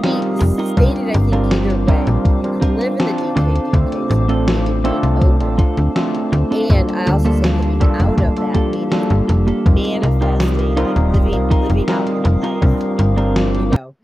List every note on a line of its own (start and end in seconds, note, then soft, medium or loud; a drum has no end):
0.00 0.72 G3 medium
0.00 0.73 C4 medium
0.00 0.73 D#4 medium
0.00 0.73 F4 medium
0.00 0.74 G4 medium
0.00 0.73 A#4 medium
0.00 6.66 F5 medium
0.00 0.74 D#6 medium
0.00 snare loud
0.00 closed hi-hat medium
0.22 closed hi-hat soft
0.39 0.52 F1 loud
0.39 muted clean electric guitar stroke medium
0.39 closed hi-hat loud
0.58 0.77 D#4 medium
0.58 0.77 F4 medium
0.58 0.77 G4 medium
0.58 0.77 A#4 medium
0.58 closed hi-hat soft
0.77 0.89 C2 loud
0.77 1.28 G3 medium
0.77 1.28 C4 medium
0.77 1.28 D4 medium
0.77 1.29 F4 medium
0.77 1.29 A#4 medium
0.77 6.66 C5 medium
0.77 6.66 D6 medium
0.77 kick loud
0.77 closed hi-hat medium
0.96 closed hi-hat soft
1.14 1.96 G1 loud
1.14 muted clean electric guitar stroke medium
1.14 closed hi-hat loud
1.32 1.83 G3 medium
1.32 1.51 C4 medium
1.32 1.84 C4 medium
1.32 1.51 D4 medium
1.32 1.84 D4 medium
1.32 1.51 F4 medium
1.32 1.84 F4 medium
1.32 1.51 A#4 medium
1.32 1.84 A#4 medium
1.32 closed hi-hat soft
1.51 snare loud
1.51 closed hi-hat medium
1.70 closed hi-hat soft
1.88 2.39 G3 loud
1.88 2.06 C4 medium
1.88 2.39 C4 medium
1.88 2.07 D4 medium
1.88 2.40 D4 medium
1.88 2.07 F4 medium
1.88 2.40 F4 medium
1.88 2.07 A#4 medium
1.88 2.40 A#4 loud
1.88 kick loud
1.88 closed hi-hat loud
2.07 2.18 A#1 medium
2.07 closed hi-hat soft
2.25 kick loud
2.25 closed hi-hat medium
2.43 2.95 G3 medium
2.43 2.95 C4 medium
2.43 2.95 D4 medium
2.43 2.95 F4 medium
2.43 2.95 A#4 medium
2.43 closed hi-hat soft
2.61 2.81 C4 medium
2.61 2.81 D4 medium
2.61 2.81 F4 medium
2.61 2.81 A#4 loud
2.61 kick medium
2.61 closed hi-hat loud
2.81 closed hi-hat soft
2.99 3.69 C4 medium
2.99 3.69 D4 medium
2.99 3.69 F4 medium
2.99 3.69 A5 medium
2.99 snare loud
2.99 closed hi-hat medium
3.18 closed hi-hat soft
3.36 3.59 D2 loud
3.36 3.95 C4 medium
3.36 3.95 D4 medium
3.36 3.96 F4 medium
3.36 3.96 A4 loud
3.36 9.62 A5 medium
3.36 closed hi-hat loud
3.56 closed hi-hat soft
3.73 3.85 D2 loud
3.73 4.24 A3 medium
3.73 4.25 C4 medium
3.73 4.25 D4 medium
3.73 4.25 F4 medium
3.73 4.25 A4 medium
3.73 kick loud
3.73 closed hi-hat medium
3.92 closed hi-hat soft
4.10 4.92 A1 loud
4.10 muted clean electric guitar stroke medium
4.10 closed hi-hat loud
4.28 4.80 A3 medium
4.28 4.47 C4 medium
4.28 4.80 C4 medium
4.28 4.47 D4 medium
4.28 4.80 D4 medium
4.28 4.48 F4 medium
4.28 4.80 F4 medium
4.28 4.48 A4 medium
4.28 4.81 A4 medium
4.28 closed hi-hat soft
4.48 snare loud
4.48 closed hi-hat medium
4.66 closed hi-hat soft
4.84 5.35 A3 loud
4.84 5.03 C4 medium
4.84 5.35 C4 medium
4.84 5.36 D4 medium
4.84 5.03 D4 medium
4.84 5.36 F4 medium
4.84 5.03 F4 medium
4.84 5.36 A4 loud
4.84 5.03 A4 loud
4.84 closed hi-hat loud
5.03 5.42 C2 medium
5.03 closed hi-hat soft
5.21 kick loud
5.21 closed hi-hat medium
5.40 5.63 A1 medium
5.40 5.91 A3 medium
5.40 5.91 C4 medium
5.40 5.91 D4 medium
5.40 5.92 F4 medium
5.40 5.92 A4 medium
5.40 closed hi-hat soft
5.58 5.77 C4 medium
5.58 5.77 D4 medium
5.58 5.77 F4 medium
5.58 5.77 A4 medium
5.58 kick loud
5.58 closed hi-hat medium
5.77 5.89 D2 medium
5.77 closed hi-hat soft
5.95 6.65 A3 medium
5.95 6.65 C4 medium
5.95 6.65 D4 medium
5.95 6.66 F4 medium
5.95 6.66 A4 medium
5.95 snare loud
5.95 closed hi-hat medium
6.15 closed hi-hat soft
6.32 6.44 D2 loud
6.32 muted clean electric guitar stroke medium
6.32 closed hi-hat medium
6.51 6.69 C4 medium
6.51 6.70 D4 medium
6.51 6.70 F4 medium
6.51 6.70 A4 medium
6.51 closed hi-hat soft
6.69 6.81 G1 loud
6.69 7.20 G3 medium
6.69 7.21 A#3 medium
6.69 7.21 D4 medium
6.69 7.21 F4 medium
6.69 12.58 G4 medium
6.69 7.21 A4 medium
6.69 9.63 F5 medium
6.69 kick loud
6.69 closed hi-hat medium
6.89 closed hi-hat soft
7.06 7.88 D2 loud
7.06 muted clean electric guitar stroke medium
7.06 closed hi-hat medium
7.25 7.76 G3 medium
7.25 7.44 A#3 medium
7.25 7.76 A#3 medium
7.25 7.77 D4 medium
7.25 7.44 F4 medium
7.25 7.77 F4 medium
7.25 7.44 G4 medium
7.25 7.44 A4 medium
7.25 7.77 A4 medium
7.25 closed hi-hat soft
7.44 snare loud
7.44 closed hi-hat medium
7.63 closed hi-hat soft
7.80 8.32 G3 loud
7.80 7.99 A#3 medium
7.80 8.32 A#3 medium
7.80 8.32 D4 medium
7.80 7.99 F4 medium
7.80 8.32 F4 medium
7.80 7.99 G4 medium
7.80 8.00 A4 medium
7.80 8.32 A4 loud
7.80 kick loud
7.80 closed hi-hat medium
8.00 8.11 F1 medium
8.00 closed hi-hat soft
8.18 8.29 D1 loud
8.18 kick loud
8.18 closed hi-hat medium
8.36 8.87 G3 medium
8.36 8.88 A#3 medium
8.36 8.88 D4 medium
8.36 8.88 F4 medium
8.36 8.88 A4 medium
8.36 closed hi-hat soft
8.54 8.73 A#3 medium
8.54 8.73 F4 medium
8.54 8.73 G4 medium
8.54 8.74 A4 medium
8.54 kick medium
8.54 closed hi-hat medium
8.73 closed hi-hat soft
8.91 9.61 G3 medium
8.91 9.61 A#3 medium
8.91 9.62 D4 medium
8.91 9.62 F4 medium
8.91 9.62 A4 medium
8.91 snare loud
8.91 closed hi-hat medium
9.10 9.22 G1 medium
9.10 closed hi-hat soft
9.28 9.52 F1 loud
9.28 muted clean electric guitar stroke medium
9.28 closed hi-hat medium
9.47 9.66 A#3 medium
9.47 9.66 F4 medium
9.47 9.66 G4 medium
9.47 9.66 A4 medium
9.47 closed hi-hat soft
9.66 9.77 F1 loud
9.66 10.17 G3 medium
9.66 10.17 C4 medium
9.66 10.17 D#4 medium
9.66 10.17 F4 medium
9.66 13.76 A#4 medium
9.66 10.18 A#4 medium
9.66 13.76 F5 medium
9.66 12.59 D#6 medium
9.66 kick loud
9.66 closed hi-hat medium
9.85 closed hi-hat soft
10.02 10.85 C2 medium
10.02 muted clean electric guitar stroke medium
10.02 closed hi-hat medium
10.21 10.72 G3 medium
10.21 10.73 C4 medium
10.21 10.40 D#4 medium
10.21 10.73 D#4 medium
10.21 10.40 F4 medium
10.21 10.73 F4 medium
10.21 10.40 G4 medium
10.21 10.40 A#4 medium
10.21 10.73 A#4 medium
10.21 closed hi-hat soft
10.40 snare loud
10.40 closed hi-hat medium
10.59 closed hi-hat soft
10.76 11.28 G3 medium
10.76 11.28 C4 medium
10.76 10.95 D#4 medium
10.76 11.28 D#4 medium
10.76 10.95 F4 medium
10.76 11.28 F4 medium
10.76 10.96 G4 medium
10.76 10.96 A#4 loud
10.76 11.29 A#4 loud
10.76 closed hi-hat medium
10.96 11.34 D#1 medium
10.96 closed hi-hat soft
11.14 kick loud
11.14 closed hi-hat medium
11.32 11.56 C2 medium
11.32 11.83 G3 medium
11.32 11.84 C4 medium
11.32 11.84 D#4 medium
11.32 11.84 F4 medium
11.32 11.84 A#4 medium
11.32 closed hi-hat soft
11.50 11.69 D#4 medium
11.50 11.69 F4 medium
11.50 11.70 G4 medium
11.50 11.70 A#4 medium
11.50 kick loud
11.50 closed hi-hat medium
11.70 11.81 F1 medium
11.70 closed hi-hat soft
11.88 12.58 G3 medium
11.88 12.58 C4 medium
11.88 12.58 D#4 medium
11.88 12.58 F4 medium
11.88 12.58 A#4 medium
11.88 snare loud
11.88 closed hi-hat medium
12.07 closed hi-hat soft
12.24 12.37 F1 loud
12.24 muted clean electric guitar stroke medium
12.24 closed hi-hat medium
12.43 12.62 D#4 medium
12.43 12.62 F4 medium
12.43 12.62 G4 medium
12.43 12.62 A#4 medium
12.43 closed hi-hat soft
12.61 12.74 C2 loud
12.61 13.13 G3 medium
12.61 13.13 C4 medium
12.61 13.13 D4 medium
12.61 13.13 F4 medium
12.61 13.14 A#4 medium
12.61 13.76 C5 medium
12.61 13.76 D6 medium
12.61 kick loud
12.61 closed hi-hat medium
12.81 closed hi-hat soft
12.99 13.76 G1 medium
12.99 muted clean electric guitar stroke medium
12.99 closed hi-hat medium
13.17 13.68 G3 medium
13.17 13.36 C4 medium
13.17 13.69 C4 medium
13.17 13.36 D4 medium
13.17 13.69 D4 medium
13.17 13.36 F4 medium
13.17 13.69 F4 medium
13.17 13.36 A#4 medium
13.17 13.69 A#4 medium
13.17 closed hi-hat soft
13.36 snare loud
13.36 closed hi-hat medium
13.55 closed hi-hat soft
13.72 13.76 G3 loud
13.72 13.76 C4 medium
13.72 13.76 D4 medium
13.72 13.76 F4 medium
13.72 kick loud
13.72 closed hi-hat loud